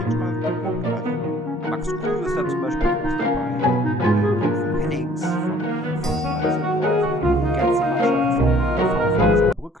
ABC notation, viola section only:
X:1
M:3/4
L:1/8
Q:1/4=151
K:Ebm
V:1 name="Viola section"
z2 F, G, B, C | z2 B,2 B,2 | z2 B,2 B,2 | ^F,2 =F,2 F,2 |
z2 F, G, B, C | z2 B,2 B,2 | z2 B,2 B,2 | z2 ^F,2 =F,2 |]